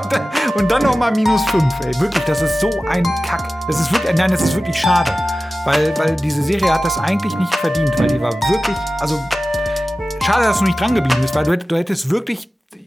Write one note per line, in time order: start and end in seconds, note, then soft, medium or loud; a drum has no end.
0.00 0.24 G2 loud
0.00 0.11 F5 medium
0.00 1.22 C6 loud
0.00 closed hi-hat medium
0.14 0.24 G2 medium
0.14 0.24 A#2 medium
0.14 0.24 D3 medium
0.14 0.33 F5 medium
0.14 closed hi-hat medium
0.36 0.99 D5 loud
0.36 clap loud
0.36 closed hi-hat medium
0.48 closed hi-hat medium
0.58 0.82 G1 loud
0.58 closed hi-hat medium
0.70 closed hi-hat medium
0.81 1.02 A#1 loud
0.81 1.00 G2 loud
0.81 1.00 A#2 loud
0.81 1.00 D3 loud
0.81 closed hi-hat medium
0.93 closed hi-hat medium
1.03 1.22 E5 medium
1.15 closed hi-hat medium
1.26 1.58 G1 loud
1.26 1.45 G5 loud
1.26 3.01 A#5 loud
1.26 closed hi-hat medium
1.37 closed hi-hat medium
1.48 1.90 F5 medium
1.48 clap medium
1.48 closed hi-hat medium
1.60 2.34 G1 loud
1.60 closed hi-hat soft
1.70 closed hi-hat medium
1.82 closed hi-hat medium
1.93 2.12 F5 medium
1.93 open hi-hat medium
2.15 2.78 D5 loud
2.15 clap loud
2.15 closed hi-hat medium
2.27 closed hi-hat medium
2.38 2.49 G1 loud
2.38 closed hi-hat medium
2.49 2.73 G1 loud
2.49 closed hi-hat medium
2.60 closed hi-hat medium
2.72 2.82 A#1 medium
2.72 closed hi-hat medium
2.82 3.04 G1 loud
2.82 3.02 A4 medium
2.94 closed hi-hat medium
3.04 3.38 D2 loud
3.04 3.24 G5 loud
3.04 4.80 C6 medium
3.04 closed hi-hat medium
3.17 closed hi-hat medium
3.27 3.69 F5 medium
3.27 closed hi-hat medium
3.39 4.14 D2 loud
3.39 closed hi-hat soft
3.50 closed hi-hat medium
3.61 closed hi-hat medium
3.72 3.82 F2 medium
3.72 3.82 A2 medium
3.72 3.82 C3 medium
3.72 3.91 F5 medium
3.72 closed hi-hat medium
3.94 4.57 D5 medium
3.94 clap loud
3.94 closed hi-hat medium
4.06 closed hi-hat medium
4.17 4.81 D2 loud
4.17 closed hi-hat medium
4.29 closed hi-hat medium
4.39 4.58 F2 loud
4.39 4.58 A2 loud
4.39 4.58 C3 loud
4.39 closed hi-hat medium
4.51 closed hi-hat medium
4.61 4.81 E5 medium
4.73 closed hi-hat medium
4.84 5.17 D2 loud
4.84 5.03 G5 loud
4.84 6.59 A5 loud
4.84 closed hi-hat medium
4.96 closed hi-hat medium
5.06 5.48 F5 medium
5.06 clap loud
5.06 closed hi-hat medium
5.18 5.93 D2 loud
5.18 closed hi-hat soft
5.29 closed hi-hat medium
5.41 closed hi-hat medium
5.51 5.70 F5 medium
5.51 open hi-hat medium
5.73 6.10 D5 loud
5.73 clap loud
5.73 closed hi-hat medium
5.85 closed hi-hat medium
5.96 6.07 D3 loud
5.96 closed hi-hat medium
6.08 6.32 D2 loud
6.08 closed hi-hat medium
6.18 closed hi-hat medium
6.30 6.40 A2 loud
6.30 closed hi-hat medium
6.40 6.62 D2 loud
6.40 6.60 A4 medium
6.52 closed hi-hat medium
6.59 6.87 G1 loud
6.59 6.82 G5 loud
6.59 8.38 C6 loud
6.59 closed hi-hat medium
6.67 closed hi-hat medium
6.75 closed hi-hat medium
6.85 6.97 A#1 loud
6.85 7.28 F5 medium
6.85 closed hi-hat medium
6.97 7.40 G2 loud
6.97 closed hi-hat soft
7.08 closed hi-hat medium
7.20 closed hi-hat medium
7.30 7.40 G2 medium
7.30 7.40 A#2 medium
7.30 7.40 D3 medium
7.30 7.50 F5 medium
7.30 closed hi-hat medium
7.52 8.16 D5 medium
7.52 clap loud
7.52 closed hi-hat medium
7.64 closed hi-hat medium
7.75 7.99 G1 loud
7.75 closed hi-hat medium
7.87 closed hi-hat medium
7.97 8.18 A#1 loud
7.97 8.16 G2 loud
7.97 8.16 A#2 loud
7.97 8.16 D3 loud
7.97 closed hi-hat medium
8.09 closed hi-hat medium
8.19 8.39 E5 medium
8.31 closed hi-hat medium
8.42 8.75 G1 loud
8.42 8.61 G5 loud
8.42 10.17 A#5 loud
8.42 closed hi-hat medium
8.54 closed hi-hat medium
8.64 9.06 F5 medium
8.64 clap medium
8.64 closed hi-hat medium
8.76 9.51 G1 loud
8.76 closed hi-hat soft
8.87 closed hi-hat medium
8.99 closed hi-hat medium
9.09 9.28 F5 medium
9.09 open hi-hat medium
9.31 9.95 D5 loud
9.31 clap loud
9.31 closed hi-hat medium
9.43 closed hi-hat medium
9.54 9.65 G1 loud
9.54 closed hi-hat medium
9.66 9.90 G1 loud
9.66 closed hi-hat medium
9.76 closed hi-hat medium
9.88 9.98 A#1 loud
9.88 closed hi-hat medium
9.99 10.20 G1 loud
9.99 10.18 A4 medium
10.11 closed hi-hat medium
10.21 10.54 D2 loud
10.21 10.40 G5 loud
10.21 11.51 C6 medium
10.21 closed hi-hat medium
10.33 closed hi-hat medium
10.43 10.86 F5 medium
10.43 closed hi-hat medium
10.55 11.30 D2 loud
10.55 closed hi-hat soft
10.66 closed hi-hat medium
10.78 closed hi-hat medium
10.88 10.98 F2 medium
10.88 10.98 A2 medium
10.88 10.98 C3 medium
10.88 11.08 F5 medium
10.88 closed hi-hat medium
11.10 11.51 D5 medium
11.10 clap loud
11.10 closed hi-hat medium
11.22 closed hi-hat medium
11.33 11.51 D2 loud
11.33 closed hi-hat medium
11.45 closed hi-hat medium